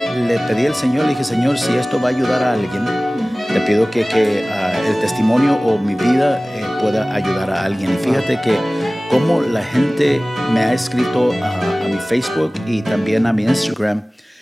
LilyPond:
<<
  \new Staff \with { instrumentName = "Fiddle" } { \time 4/4 \key b \minor \tempo 4 = 192 d''8 e''8 fis''8 e''8 d''8 r4. | r1 | r1 | r1 |
r1 | r1 | r1 | r1 |
r1 | r1 | r1 | }
  \new Staff \with { instrumentName = "Fiddle" } { \time 4/4 \key b \minor b'8 cis''8 d''8 cis''8 b'8 r4. | fis''8 e''8 d''2 d''8 b'8 | b'2 r8 e''4. | b'8 e''8 fis''8 e''4. a''4~ |
a''2 r4 fis''8 fis''8 | e''4 fis''2 r4 | r2 e''8 fis''8 b'4 | a'4 b'4. b'4. |
b'2. r4 | \tuplet 3/2 { e''8 fis''8 e''8 e''8 fis''8 e''8 } b'4 r4 | r1 | }
  \new Staff \with { instrumentName = "Mandolin" } { \time 4/4 \key b \minor r4 <b fis' d'' fis''>8 r4. <b fis' d'' fis''>8 r8 | r4 <b fis' d'' fis''>8 r4. <b fis' d'' fis''>8 r8 | r4 <b fis' d'' fis''>8 r4. <b fis' d'' fis''>8 r8 | r4 <a e' cis'' a''>8 r4. <a e' cis'' a''>8 r8 |
r4 <b fis' d'' fis''>8 r4. <b fis' d'' fis''>8 r8 | r4 <b fis' d'' fis''>8 r4. <b fis' d'' fis''>8 r8 | r4 <a e' cis'' a''>8 r4. <a e' cis'' a''>8 r8 | r4 <a e' cis'' a''>8 r4. <a e' cis'' a''>8 r8 |
r4 <b fis' d'' fis''>8 r4. <b fis' d'' fis''>8 r8 | r4 <b g' d'' g''>8 r4. <b g' d'' g''>8 r8 | r4 <a e' cis'' a''>8 r4. <a e' cis'' a''>8 r8 | }
  \new Staff \with { instrumentName = "Five-string banjo" } { \time 4/4 \key b \minor fis'8 b'8 fis'8 b'8 b8 fis'8 b8 fis'8 | fis'4 fis'8 b8 b'8 fis'8 b8 b'8 | fis'8 b8 b'8 b8 b'8 fis'8 fis'8 b8 | a8 cis'8 a'8 cis'8 e'8 b'8 a'8 b'8 |
fis'8 b8 b'8 b8 b'8 fis'8 fis'8 b8 | fis8 b8 fis'8 b8 fis'8 b'8 fis'8 b'8 | a'8 cis'8 b'8 cis'8 b'8 a'8 e'8 cis'8 | a'8 cis'8 b'8 cis'8 b'8 a'8 e'8 cis'8 |
fis8 b8 fis'8 b8 fis'8 b'8 fis'8 b'8 | r4 <b g'>8 r4. <b g'>8 r8 | r4 <cis' e' a'>8 r4. <cis' e' a'>8 r8 | }
  \new Staff \with { instrumentName = "Steel-string acoustic guitar" } { \time 4/4 \key b \minor << { r4 <d b d' fis'>8 <d' fis'>8 r4 <d b d' fis'>4 | r4 <d b d' fis'>8 <d' fis'>8 r4 <d b d' fis'>8 <d' fis'>8 | r4 <d b d' fis'>4 r4 <d b d' fis'>8 <d' fis'>8 | r4 <e a cis' e'>4 r4 <e a cis' e'>8 <cis' e'>8 |
r4 <d b d' fis'>4 r4 <d b d' fis'>4 | r4 <d b d' fis'>8 <d' fis'>8 r2 | r4 <e a cis' e'>8 <cis' e'>8 r4 <e a cis' e'>4 | r4 <e a cis' e'>8 <cis' e'>8 r4 <e a cis' e'>8 <cis' e'>8 |
r4 <d b d' fis'>4 r4 <d b d' fis'>8 <d' fis'>8 | r4 <d g b g'>8 <b g'>8 r2 | r4 <e a cis' e'>8 <cis' e'>8 r4 <e a cis' e'>4 | } \\ { b,2 fis,2 | b,2 fis,2 | b,2 fis,2 | a,2 e,2 |
b,2 fis,2 | b,2 cis4 b,4 | a,2 e,2 | a,2 e,2 |
b,2 fis,2 | g,2 fis,4 g,4 | a,2 e,2 | } >> }
  \new Staff \with { instrumentName = "Upright bass" } { \clef bass \time 4/4 \key b \minor b,,2 fis,2 | b,,2 fis,2 | b,,2 fis,2 | a,,2 g,,4 a,,4 |
b,,2 fis,,2 | b,,2 cis,4 b,,4 | a,,2 e,,2 | a,,2 e,,2 |
b,,4 cis,4 b,,4 a,,4 | g,,2 d,2 | a,,2 e,,2 | }
>>